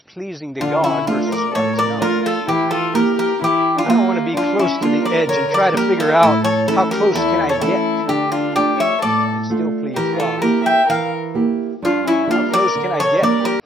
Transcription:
0.59 nylon-string guitar D3, violin D4, bouzouki F4
0.84 violin C#4, bouzouki E4
1.07 nylon-string guitar A3 D4 F4, violin D4, bouzouki F4
1.30 violin A#4, bouzouki D5
1.55 nylon-string guitar A2, violin A4, bouzouki C#5
1.77 violin A#4, bouzouki D5
2.01 nylon-string guitar A3 D4 F4, violin F4, bouzouki A#4
2.24 violin F4, bouzouki A4
2.48 nylon-string guitar E3, violin E4, bouzouki G4
2.71 violin F4, bouzouki A4
2.94 nylon-string guitar A#3 E4 G4, violin G4, bouzouki A#4
3.17 violin G4, bouzouki A#4
3.42 nylon-string guitar E3, violin E4, bouzouki G4
3.76 violin D4, bouzouki F4
3.87 violin A#3, nylon-string guitar A#3 G4 E5, bouzouki F4
4.33 nylon-string guitar G2, violin D4, bouzouki F4
4.58 violin C#4, bouzouki E4
4.81 nylon-string guitar G3 A#3 D4, violin D4, bouzouki F4
5.04 violin A#4, bouzouki D5
5.27 nylon-string guitar D3, violin A#4, bouzouki C#5
5.52 violin A#4, bouzouki D5
5.73 nylon-string guitar G3 A#3 D4, bouzouki A#4
5.77 violin G4
6.00 violin F4, bouzouki A4
6.22 nylon-string guitar A2, violin E4, bouzouki A4
6.44 violin A4, bouzouki C#5
6.67 nylon-string guitar E3 A3 C#4, violin E4, bouzouki A4
6.91 violin G4, bouzouki A#4
7.14 nylon-string guitar E2, violin E4, bouzouki A4
7.49 violin A4, bouzouki C#5
7.61 nylon-string guitar E3 A3 C#4, violin E4, bouzouki A4
8.08 nylon-string guitar D3, violin D4, bouzouki G4
8.32 violin D4, bouzouki F4
8.56 nylon-string guitar A3 D4 F4, violin D4, bouzouki G4
8.79 violin C#5, bouzouki E5
9.02 nylon-string guitar A2, violin A4, bouzouki D5
9.50 nylon-string guitar A3 D4 F4
9.94 nylon-string guitar E3, violin G4, bouzouki A#4
10.17 violin F4, bouzouki A4
10.41 nylon-string guitar A#3 E4 G4, violin G4, bouzouki A#4
10.65 violin E5, bouzouki G5
10.88 nylon-string guitar E3, violin A#4, bouzouki F5
11.34 nylon-string guitar A#3 E4 G4
11.82 nylon-string guitar G2, violin D4, bouzouki F4
12.07 violin C#4, bouzouki E4
12.27 nylon-string guitar G3 A#3 D4, violin D4, bouzouki F4
12.53 violin A#4, bouzouki D5
12.75 nylon-string guitar D3
12.99 violin A4, bouzouki C#5
13.22 nylon-string guitar G3 A#3 D4, violin A#4, bouzouki D5
13.43 violin G4, bouzouki A#4

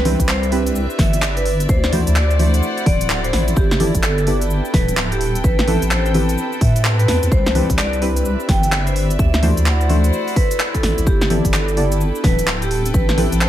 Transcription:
Already playing: wobble bass C2, string section C4 A4 B4 G5, ambient pad D4 E4 G4 B4
0.05 synth stab C4 D4 E4 G4 B4, open hi-hat, high conga
0.20 wobble bass C2, string section E5, kick, closed hi-hat, cabasa
0.28 vibraphone C5, clap, cabasa
0.43 string section D5, closed hi-hat, cabasa
0.52 synth stab C4 D4 E4 G4 B4, open hi-hat
0.67 closed hi-hat, cabasa
0.75 cabasa
0.90 cabasa
0.99 wobble bass G1, vibraphone E5, kick, snare, open hi-hat, high conga
1.13 closed hi-hat, cabasa
1.22 clap, cabasa
1.37 vibraphone B4, closed hi-hat, cabasa
1.46 open hi-hat
1.60 closed hi-hat, cabasa
1.69 ambient pad C4 F#4 A4, string section E4, vibraphone C5, kick, cabasa
1.84 snare, cabasa
1.92 synth stab A3 D4 E4 F#4 C5, open hi-hat, high conga
2.07 wobble bass D2, closed hi-hat, cabasa
2.16 vibraphone D5, clap, cabasa
2.21 string section C5
2.31 closed hi-hat, cabasa
2.35 string section F#5
2.39 synth stab A3 D4 E4 F#4 C5, open hi-hat, high conga
2.54 closed hi-hat, cabasa
2.63 cabasa
2.78 closed hi-hat, cabasa
2.86 wobble bass D1, vibraphone D5, kick, open hi-hat, high conga
3.01 closed hi-hat, cabasa
3.10 clap, cabasa
3.24 vibraphone C5, closed hi-hat, cabasa
3.33 wobble bass A1, snare, open hi-hat
3.48 closed hi-hat, cabasa
3.56 ambient pad B3 D4 E4, vibraphone G4, kick, cabasa
3.71 snare, cabasa
3.80 synth stab B3 E4 G4 A4 D5, string section A4, open hi-hat, high conga
3.95 wobble bass G1, kick, closed hi-hat, cabasa
4.01 vibraphone A4, string section B4, clap, cabasa
4.18 closed hi-hat, cabasa
4.27 synth stab B3 E4 G4 A4 D5, open hi-hat
4.42 string section G5, closed hi-hat, cabasa
4.50 cabasa
4.65 cabasa
4.74 wobble bass D1, vibraphone B4, kick, snare, open hi-hat, high conga
4.89 closed hi-hat, cabasa
4.97 clap, cabasa
5.12 vibraphone G4, closed hi-hat, cabasa
5.21 open hi-hat
5.35 closed hi-hat, cabasa
5.44 wobble bass A1, string section C4, ambient pad C4 E4 G4 B4, vibraphone B4, kick, cabasa
5.59 snare, cabasa
5.67 synth stab C4 E4 G4 A4 B4, open hi-hat, high conga
5.82 wobble bass A1, closed hi-hat, cabasa
5.91 vibraphone C5, clap, cabasa
6.06 closed hi-hat, cabasa
6.14 synth stab C4 E4 G4 A4 B4, open hi-hat, high conga
6.29 closed hi-hat, cabasa
6.38 cabasa
6.53 cabasa
6.61 wobble bass A2, vibraphone E5, kick, open hi-hat
6.76 closed hi-hat, cabasa
6.85 clap, cabasa
6.99 vibraphone B4, closed hi-hat, cabasa
7.08 wobble bass E2, snare, open hi-hat
7.23 closed hi-hat, cabasa
7.31 wobble bass C2, ambient pad D4 G4, vibraphone C5, kick, cabasa
7.46 snare, cabasa
7.55 synth stab C4 D4 E4 G4 B4, open hi-hat, high conga
7.70 wobble bass C2, kick, closed hi-hat, cabasa
7.78 vibraphone D5, clap, cabasa
7.93 closed hi-hat, cabasa
8.02 synth stab C4 D4 E4 G4 B4, open hi-hat
8.17 string section D5 E5, closed hi-hat, cabasa
8.25 cabasa
8.40 cabasa
8.49 wobble bass G1, vibraphone G5, kick, snare, open hi-hat, high conga
8.63 closed hi-hat, cabasa
8.72 clap, cabasa
8.87 vibraphone C5, closed hi-hat, cabasa
8.96 open hi-hat
9.10 closed hi-hat, cabasa
9.19 wobble bass D2, ambient pad C4 F#4 A4, string section E4, vibraphone E5, kick, cabasa
9.34 snare, cabasa
9.43 synth stab A3 D4 E4 F#4 C5, open hi-hat, high conga
9.57 wobble bass D2, closed hi-hat, cabasa
9.66 vibraphone F#5, string section F#5, clap, cabasa
9.81 string section C5, closed hi-hat, cabasa
9.89 synth stab A3 D4 E4 F#4 C5, open hi-hat, high conga
10.04 closed hi-hat, cabasa
10.13 cabasa
10.28 open hi-hat, cabasa
10.36 vibraphone B4, kick, open hi-hat
10.51 closed hi-hat, cabasa
10.60 clap, cabasa
10.74 vibraphone A4, kick, closed hi-hat, cabasa
10.83 wobble bass A1, snare, open hi-hat
10.98 wobble bass A1, closed hi-hat, cabasa
11.06 wobble bass G1, ambient pad B3 D4 A4, vibraphone G4, kick, cabasa
11.21 snare, cabasa
11.30 synth stab B3 E4 G4 A4 D5, open hi-hat, high conga
11.45 wobble bass G1, kick, closed hi-hat, cabasa
11.54 vibraphone A4, clap, cabasa
11.68 string section A4, closed hi-hat, cabasa
11.74 synth stab B3 E4 G4 A4 D5, string section G5, open hi-hat
11.92 string section B4, closed hi-hat, cabasa
12.01 cabasa
12.15 cabasa
12.24 wobble bass D1, vibraphone B4, kick, snare, open hi-hat, high conga
12.39 closed hi-hat, cabasa
12.47 clap, cabasa
12.62 vibraphone G4, closed hi-hat, cabasa
12.71 open hi-hat
12.86 closed hi-hat, cabasa
12.94 wobble bass A1, string section C4, ambient pad C4 G4 B4, vibraphone B4, kick, cabasa
13.09 snare, cabasa
13.18 synth stab C4 E4 G4 A4 B4, open hi-hat, high conga
13.32 wobble bass A1, closed hi-hat, cabasa
13.41 vibraphone C5, clap, cabasa

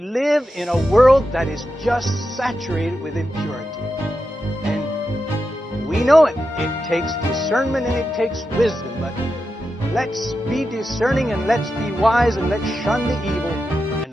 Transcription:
Already playing: cymbal swell
0.73 tuba G1, double bass section G1, timpani G2, cello section G2, string section A#3 D4 A#4 G5, viola section G4, violin section A#4 A#5, french horn section D5, impact
1.17 tuba G1, double bass section G1, cello section G2, violin section D4, viola section G4
1.36 tuba G1, double bass section G1, cello section G2, viola section G4, violin section A#4, french horn section C5
1.58 french horn section A#4
1.82 double bass section G1, tuba G1, cello section G2, violin section D4, viola section G4
2.03 double bass section G1, tuba G1, cello section G2, viola section G4, violin section A#4, french horn section C5
2.47 tuba G1, double bass section G1, cello section G2, violin section D4, viola section G4, french horn section A#4
2.68 tuba G1, double bass section G1, cello section G2, viola section G4, violin section A#4
2.90 french horn section G4
3.11 tuba G1, double bass section G1, cello section G2, violin section D4, viola section G4
3.33 tuba G#1, double bass section G#1, cello section G#2, string section G#3 C4 C5, viola section D#4, violin section G#4 C6, french horn section D#5
3.77 tuba G#1, double bass section G#1, cello section G#2, violin section C4, viola section D#4
3.98 tuba G#1, double bass section G#1, cello section G#2, viola section D#4, violin section G#4, french horn section D5
4.21 french horn section C5
4.41 tuba G#1, double bass section G#1, cello section G#2, violin section C4, viola section D#4
4.62 tuba G#1, double bass section G#1, cello section G#2, viola section D#4, violin section G#4, french horn section D5
5.06 tuba G#1, double bass section G#1, cello section G#2, violin section C4, viola section D#4, french horn section C5
5.27 tuba G#1, double bass section G#1, cello section G#2, viola section D#4, violin section G#4
5.51 french horn section G#4
5.70 tuba G#1, double bass section G#1, cello section G#2, violin section C4, viola section D#4, french horn section C5
5.92 tuba D#2, cello section D#2, double bass section D#2, string section G3 D#4 A#4, viola section D#4, violin section G4 A#5, french horn section A#4
6.35 tuba D#2, cello section D#2, double bass section D#2, violin section A#3, viola section D#4, french horn section F5
6.57 tuba D#2, cello section D#2, double bass section D#2, viola section D#4, violin section G4
7.00 tuba D#2, cello section D#2, double bass section D#2, violin section A#3, viola section D#4
7.22 tuba D#2, double bass section D#2, cello section D#2, viola section D#4, violin section G4, french horn section D#5
7.65 tuba D#2, cello section D#2, double bass section D#2, violin section A#3, viola section D#4, french horn section D#5
7.86 tuba D#2, double bass section D#2, cello section D#2, viola section D#4, violin section G4
8.29 tuba D#2, cello section D#2, double bass section D#2, violin section A#3, viola section D#4
8.51 tuba F1, double bass section F1, cello section F2, string section G#3 F4 G#4 C5, viola section C4, violin section F4 G#5, french horn section D5
8.94 tuba F1, double bass section F1, cello section F2, violin section G#3, viola section C4, french horn section C5
9.16 tuba F1, double bass section F1, cello section F2, viola section C4, violin section F4
9.38 french horn section G#4
9.59 tuba F1, double bass section F1, cello section F2, violin section G#3, viola section C4
9.81 tuba A1, double bass section A1, cello section A2, string section G3 E4 A4 C#5, viola section C#4, violin section E4 G5, french horn section A4
10.24 tuba A1, double bass section A1, cello section A2, violin section A3, viola section C#4
10.45 tuba A1, double bass section A1, cello section A2, viola section C#4, violin section E4
10.68 trumpet A3, french horn section A3, violin section A4
10.89 tuba A1, double bass section A1, cello section A2, violin section A3, viola section C#4
11.10 tuba D2, double bass section D2, cello section D3, timpani D3, string section A3 F4 A4 D5, french horn section D4, trumpet D4, viola section D5 F5, violin section D5 A5
11.31 tuba D2, double bass section D2, cello section D3, viola section D5 F5, violin section A5
11.53 tuba D2, double bass section D2, cello section D3, viola section D5 F5, violin section A5
11.75 tuba D2, double bass section D2, cello section D3, viola section D5 F5, violin section A5
11.96 tuba D2, double bass section D2, cello section D3, french horn section C4, trumpet C4, violin section C5 A5, viola section D5 F5
12.18 tuba D2, double bass section D2, cello section D3, viola section D5 F5, violin section A5
12.40 tuba D2, double bass section D2, cello section D3, french horn section D4, trumpet D4, viola section D5 F5, violin section D5 A5
12.61 tuba D2, double bass section D2, cello section D3, viola section D5 F5, violin section A5
12.82 tuba D2, double bass section D2, cello section D3, french horn section D4, trumpet D4, viola section D5 F5, violin section D5 A5
13.04 tuba D2, double bass section D2, cello section D3, viola section D5 F5, violin section A5
13.25 tuba D2, double bass section D2, cello section D3, french horn section D4, trumpet D4, viola section D5 F5, violin section D5 A5
13.47 tuba D2, double bass section D2, cello section D3, viola section D5 F5, violin section A5
13.68 tuba D#2, double bass section D#2, cello section D#3, string section A#3 D#4 G4 D#5, french horn section G4, trumpet G4, viola section A#4 D#5, violin section G5
13.91 tuba D#2, double bass section D#2, cello section D#3, viola section A#4 D#5, violin section G5

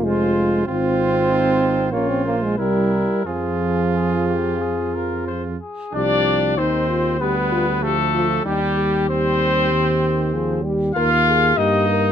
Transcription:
Already playing: tuba F1, french horn F4
0.04 trombone G#3, trumpet F4 C5
0.67 tuba G#1, trombone C4, trumpet F4 C5, french horn F4
1.30 french horn D#4
1.93 tuba A#1, trombone A#3, french horn C#4, trumpet F4 C#5
2.10 trombone C4
2.25 trombone A#3, trumpet C5
2.43 trombone G#3
2.58 tuba C2, trombone G3, trumpet E4 A#4, french horn A#4
3.25 tuba F2, trombone F3, trumpet F4 G#4, french horn G#4
3.94 trumpet G#4
4.28 trumpet G4
4.61 trumpet G#4
4.94 trumpet A#4
5.27 trumpet C5
5.61 trumpet G#4
5.93 tuba C2, trombone F3, trumpet D4 D5, french horn G4
6.57 tuba D#2, trombone D#3, trumpet C4 C5, french horn D#4
6.89 french horn F4
7.20 tuba D2, trombone G3, trumpet B3 B4, french horn G4
7.52 french horn F4
7.82 trombone F3, trumpet A3 A4, french horn G4
8.14 trombone F3, french horn F4
8.45 tuba D#2, trumpet G3 G4, trombone G3, french horn D#4
8.77 french horn G4
9.09 trombone G3, trumpet C4 C5
9.72 trombone D#3
10.33 trombone F3, french horn G#4
10.64 trombone G3, french horn G4
10.95 tuba D#2, trombone A#3, trumpet F4 F5, french horn A#4
11.27 french horn G#4
11.57 tuba G2, trombone A#3, trumpet D#4 D#5, french horn G4
11.88 french horn A#4

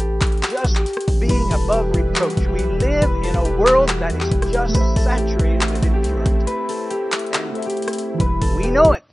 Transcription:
Already playing: 808-style bass A1, harp A4 B4
0.00 harp G4
0.21 808-style bass A1, kick, clap, closed hi-hat
0.27 closed hi-hat
0.32 closed hi-hat
0.38 closed hi-hat
0.43 harp F#4, clap, closed hi-hat
0.50 closed hi-hat
0.57 closed hi-hat
0.65 808-style bass A1, kick, closed hi-hat
0.75 harp G4, clap
0.86 closed hi-hat
0.93 cross-stick, closed hi-hat
1.01 closed hi-hat
1.08 808-style bass A1, kick, open hi-hat
1.24 synth keys E3 E4
1.29 808-style bass E1, analog synth pad E3 G3 E4 B4, synth keys G3, harp B4, kick, closed hi-hat, crash
1.35 synth keys B4
1.51 808-style bass E1, harp A4, kick, open hi-hat
1.73 harp G4, closed hi-hat
1.94 808-style bass E1, kick, closed hi-hat
2.16 harp F#4, clap, closed hi-hat
2.23 closed hi-hat
2.30 closed hi-hat
2.37 808-style bass E1, kick, closed hi-hat
2.48 harp G4
2.59 808-style bass B1, closed hi-hat
2.70 808-style bass E1
2.80 808-style bass E1, kick, closed hi-hat
3.02 808-style bass E1, harp B4, kick, closed hi-hat
3.24 harp A4, open hi-hat
3.34 808-style bass E1, kick
3.45 harp G4, closed hi-hat
3.67 clap, closed hi-hat
3.88 harp F#4, clap, closed hi-hat
4.10 808-style bass E2, closed hi-hat
4.21 harp G4, clap
4.32 808-style bass E1, kick, closed hi-hat
4.42 cross-stick, closed hi-hat
4.53 closed hi-hat
4.69 synth keys A3 A4
4.74 808-style bass A1, analog synth pad A3 C4, harp B4, synth keys C5, kick, closed hi-hat
4.81 synth keys E5
4.96 808-style bass A1, harp A4, kick, open hi-hat
5.17 harp G4, closed hi-hat
5.39 808-style bass A1, kick, closed hi-hat
5.61 harp F#4, clap, closed hi-hat
5.68 closed hi-hat
5.75 closed hi-hat
5.83 808-style bass A1, kick, closed hi-hat
5.94 harp G4
6.04 808-style bass C2, closed hi-hat
6.15 808-style bass A1
6.26 808-style bass A1, kick, closed hi-hat
6.47 harp B4, closed hi-hat
6.69 harp A4, open hi-hat
6.90 harp G4, closed hi-hat
7.12 clap, closed hi-hat
7.19 closed hi-hat
7.27 closed hi-hat
7.33 harp F#4, clap, closed hi-hat
7.52 synth keys A3 A4 C5, closed hi-hat
7.58 synth keys E5
7.62 harp G4, closed hi-hat
7.70 closed hi-hat
7.77 closed hi-hat
7.82 closed hi-hat
7.88 cross-stick, closed hi-hat
7.93 closed hi-hat
7.98 closed hi-hat
8.14 synth keys E3 E4
8.20 808-style bass E1, analog synth pad E3 G3 B4, synth keys G3, harp B4, kick, closed hi-hat
8.26 synth keys B4
8.41 808-style bass E1, harp A4, kick, open hi-hat
8.63 harp G4, closed hi-hat
8.85 808-style bass E1, kick, closed hi-hat

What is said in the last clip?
just being above reproach. We live in a world that is just saturated with impurity. And we know it.